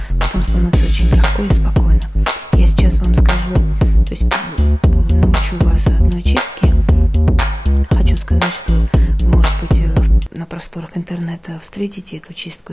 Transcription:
0.10 analog synth bass F1
0.22 clap, closed hi-hat
0.36 analog synth bass F#1
0.48 analog synth bass A1, open hi-hat
0.73 analog synth bass A#1, kick, closed hi-hat, crash
0.99 analog synth bass A#1, closed hi-hat
1.13 kick
1.25 clap, closed hi-hat
1.50 analog synth bass G#1, kick, closed hi-hat
1.76 kick, closed hi-hat
1.90 analog synth bass A#1
2.02 closed hi-hat
2.15 analog synth bass G#1
2.27 clap, closed hi-hat
2.53 analog synth bass A1, kick, open hi-hat
2.79 analog synth bass A#1, kick, closed hi-hat
3.04 analog synth bass A#1, closed hi-hat
3.18 kick
3.30 clap, closed hi-hat
3.55 analog synth bass G#1, kick, closed hi-hat
3.81 kick, closed hi-hat
3.95 analog synth bass A#1
4.07 closed hi-hat
4.21 analog synth bass A#1
4.32 clap, closed hi-hat
4.58 analog synth bass D2, open hi-hat
4.84 analog synth bass D#2, kick, closed hi-hat
5.09 analog synth bass D#2, closed hi-hat
5.23 kick
5.35 clap, closed hi-hat
5.61 analog synth bass C#2, kick, closed hi-hat
5.86 kick, closed hi-hat
6.00 analog synth bass D#2
6.12 closed hi-hat
6.25 analog synth bass C#2
6.37 clap, closed hi-hat
6.63 analog synth bass D2, kick, open hi-hat
6.89 analog synth bass D#2, kick, closed hi-hat
7.14 analog synth bass D#2, closed hi-hat
7.28 kick
7.40 clap, closed hi-hat
7.66 analog synth bass C#2, closed hi-hat
7.91 kick, closed hi-hat
8.05 analog synth bass D#2
8.17 closed hi-hat
8.30 analog synth bass D#2
8.42 clap, closed hi-hat
8.68 analog synth bass A1, open hi-hat
8.94 analog synth bass A#1, kick, closed hi-hat
9.19 analog synth bass A#1, closed hi-hat
9.33 kick
9.45 clap, closed hi-hat
9.71 analog synth bass G#1, kick, closed hi-hat
9.96 kick, closed hi-hat
10.10 analog synth bass A#1
10.22 closed hi-hat

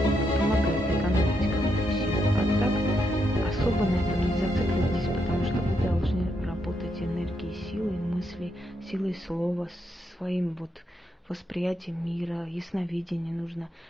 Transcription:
Already playing: sub bass C#2, trombone section G#2 G#3, analog synth pad G#3 E4 G#4 C#5, french horn section C#4 E4, violin section E5
0.04 cello section C#2, analog synth bass C#3, viola section C#4, violin section E4, taiko low
0.16 analog synth bass C#2, double bass section C#2, cello section C#2, tuba C#2, violin section C#4, viola section C#4
0.28 cello section C#2, analog synth bass C#2, viola section C#4, violin section G#4
0.40 cello section C#2, analog synth bass C#2, tuba C#2, double bass section C#2, viola section C#4, violin section E4
0.52 cello section C#2, analog synth bass C#2, viola section C#4, violin section G#4, taiko
0.64 analog synth bass C#2, cello section C#2, tuba C#2, double bass section C#2, viola section C#4, violin section E4
0.76 cello section C#2, analog synth bass C#2, viola section C#4, violin section C#4, taiko low
0.89 cello section C#2, tuba C#2, analog synth bass C#2, double bass section C#2, viola section C#4, violin section G#4, taiko
1.03 analog synth bass C#2
1.13 tuba G#1, sub bass G#1, double bass section G#1, cello section G#2, analog synth bass G#2, trombone section G#3, viola section C4, french horn section D#4, analog synth pad D#4 G#4 C5, violin section G#4 D#5, taiko
1.26 analog synth bass G#2, cello section G#2, viola section C4, violin section D#4
1.37 double bass section G#1, tuba G#1, cello section G#2, analog synth bass G#3, viola section C4, violin section C4, taiko low
1.50 cello section G#2, analog synth bass G#2, viola section C4, violin section G#4, taiko
1.62 tuba G#1, double bass section G#1, cello section G#2, analog synth bass G#3, viola section C4, violin section D#4, taiko low
1.74 cello section G#2, analog synth bass G#2, viola section C4, violin section G#4, taiko
1.88 analog synth bass G#3
2.00 cello section G#2, analog synth bass G#3, violin section C4, viola section C4
2.11 double bass section G#1, tuba G#1, cello section G#2, analog synth bass G#2, viola section C4, french horn section C4, violin section G#4, taiko
2.23 cello section G#2, analog synth bass G#2, viola section C4, violin section D#4, taiko low
2.36 tuba G#1, double bass section G#1, cello section G#2, analog synth bass G#2, viola section C4, violin section G#4, taiko
2.48 cello section G#2, analog synth bass G#3, viola section C4, violin section D#4, taiko low
2.61 double bass section G#1, tuba G#1, cello section G#2, analog synth bass G#2, viola section C4, violin section C4
2.72 cello section G#2, analog synth bass G#2, viola section C4, violin section G#4
2.85 double bass section G#1, tuba G#1, cello section G#2, analog synth bass G#2, viola section C4, violin section D#4
2.96 analog synth bass G#2, cello section G#2, viola section C4, violin section G#4, taiko
3.08 double bass section G#1, tuba G#1, cello section G#2, analog synth bass G#2, viola section C4, violin section D#4
3.20 cello section G#2, analog synth bass G#2, viola section C4, violin section C4, taiko low
3.32 double bass section G#1, tuba G#1, cello section G#2, analog synth bass G#2, viola section C4, violin section G#4, taiko
3.47 analog synth bass G#2
3.57 sub bass F1, double bass section F1, tuba F1, trombone section F2, cello section F2, analog synth bass F2, analog synth pad G#3 F4, viola section C4, french horn section F4, violin section G#4 F5, taiko
3.70 analog synth bass F2, cello section F2, viola section C4, violin section F4
3.81 double bass section F1, tuba F1, cello section F2, analog synth bass F3, viola section C4, violin section C4
3.93 analog synth bass F2, cello section F2, viola section C4, violin section G#4, taiko
4.06 double bass section F1, tuba F1, cello section F2, analog synth bass F3, viola section C4, violin section F4
4.18 analog synth bass F2, cello section F2, viola section C4, violin section G#4, taiko
4.31 analog synth bass F3
4.43 cello section F2, analog synth bass F3, viola section C4, violin section C4
4.55 double bass section F1, tuba F1, analog synth bass F2, cello section F2, viola section C4, violin section G#4, taiko
4.68 analog synth bass F2, cello section F2, viola section C4, violin section F4
4.79 double bass section F1, tuba F1, cello section F2, analog synth bass F2, viola section C4, violin section G#4, taiko
4.92 cello section F2, analog synth bass F3, viola section C4, violin section F4
5.03 double bass section F1, tuba F1, analog synth bass F2, cello section F2, viola section C4
5.08 violin section C4
5.16 analog synth bass F2, cello section F2, viola section C4, violin section G#4
5.28 double bass section F1, tuba F1, analog synth bass F2, cello section F2, viola section C4, violin section F4
5.40 analog synth bass F2, cello section F2, viola section C4, violin section G#4, taiko high
5.53 double bass section F1, tuba F1, analog synth bass F2, cello section F2, viola section C4, violin section F4, taiko high
5.66 analog synth bass F2, cello section F2, viola section C4, violin section C4, taiko low-mid
5.78 double bass section F1, tuba F1, analog synth bass F2, cello section F2, viola section C4, violin section G#4, taiko low-mid
5.91 analog synth bass F2, taiko low
6.02 cello section F2, analog synth pad G#3 F4 G#4 C5, taiko, impact
6.39 taiko
6.64 taiko
7.01 taiko
7.25 taiko
7.61 taiko
7.86 taiko
8.23 taiko
8.46 cello section C#2, analog synth pad E4 C#5

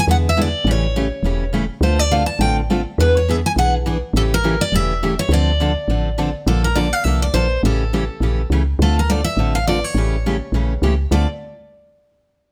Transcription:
0.07 fm bass E2, steel-string acoustic guitar D3 G#3 B3 E4 G#4 F#5
0.29 steel-string acoustic guitar E5
0.37 steel-string acoustic guitar D3 G#3 B3 E4 G#4
0.41 steel-string acoustic guitar D5
0.65 fm bass A1, steel-string acoustic guitar C#3 E3 A3 C#4 G4
0.71 steel-string acoustic guitar C#5
0.96 steel-string acoustic guitar C#3 E3 A3 C#4 G4
1.23 fm bass E1, steel-string acoustic guitar C#3 E3 A3 C#4 G4
1.53 steel-string acoustic guitar C#3 E3 A3 C#4 G4
1.81 fm bass D2, steel-string acoustic guitar D3 A3 C4 F4 A4 C5
1.99 steel-string acoustic guitar D5
2.11 steel-string acoustic guitar D3 A3 C4 F4 A4 F5
2.26 steel-string acoustic guitar A5
2.39 fm bass A1, steel-string acoustic guitar D3 A3 C4 F4 A4 G5
2.70 steel-string acoustic guitar D3 A3 C4 F4 A4
2.98 fm bass E2, steel-string acoustic guitar E3 B3 D4 G#4 B4
3.17 steel-string acoustic guitar C#5
3.28 steel-string acoustic guitar E3 B3 D4 G#4 E5
3.46 steel-string acoustic guitar G#5
3.56 fm bass B1, steel-string acoustic guitar E3 B3 D4 G#4 F#5
3.86 steel-string acoustic guitar E3 B3 D4 G#4
4.13 fm bass A1, steel-string acoustic guitar C#3 E3 A3 C#4 G4 A4
4.34 steel-string acoustic guitar A#4
4.44 steel-string acoustic guitar C#3 E3 A3 C#4 G4
4.61 steel-string acoustic guitar D5
4.72 fm bass E1, steel-string acoustic guitar C#3 E3 A3 C#4 G4 E5
5.03 steel-string acoustic guitar C#3 E3 A3 C#4 G4
5.19 steel-string acoustic guitar C#5
5.29 fm bass D2, steel-string acoustic guitar D3 F3 C4 D4 A4
5.33 steel-string acoustic guitar D5
5.60 steel-string acoustic guitar D3 F3 C4 D4 A4
5.88 fm bass A1, steel-string acoustic guitar D3 F3 C4 D4 A4
6.18 steel-string acoustic guitar D3 F3 C4 D4 A4
6.47 fm bass A#1, steel-string acoustic guitar D3 F3 A#3 D4 A4
6.64 steel-string acoustic guitar A#4
6.75 steel-string acoustic guitar D3 F3 A#3 D4 A4 D5
6.93 steel-string acoustic guitar F5
7.04 fm bass C2, steel-string acoustic guitar D3 F3 A#3 D4 A4 E5
7.22 steel-string acoustic guitar D5
7.34 fm bass A#1, steel-string acoustic guitar D3 F3 A#3 D4 A4 C5
7.63 fm bass A1, steel-string acoustic guitar C#3 E3 A3 C#4 G4 A4
7.93 steel-string acoustic guitar C#3 E3 A3 C#4 G4
8.20 fm bass A#1, steel-string acoustic guitar C#3 E3 A3 C#4 G4
8.50 fm bass C#2, steel-string acoustic guitar C#3 E3 A3 C#4 G4
8.79 fm bass D2, steel-string acoustic guitar D3 A3 C4 F4 A4
8.99 steel-string acoustic guitar A#4
9.10 steel-string acoustic guitar D3 A3 C4 F4 A4 D5
9.24 steel-string acoustic guitar E5
9.37 fm bass A1, steel-string acoustic guitar D3 A3 C4 F4 A4
9.55 steel-string acoustic guitar F5
9.67 steel-string acoustic guitar D3 A3 C4 F4 A4 D5
9.84 steel-string acoustic guitar C#5
9.95 fm bass A1, steel-string acoustic guitar C#3 E3 A3 C#4 G4
10.26 steel-string acoustic guitar C#3 E3 A3 C#4 G4
10.52 fm bass A#1, steel-string acoustic guitar C#3 E3 A3 C#4 G4
10.82 fm bass C#2, steel-string acoustic guitar C#3 E3 A3 C#4 G4
11.11 fm bass D2, steel-string acoustic guitar D3 A3 C4 F4 A4 D5

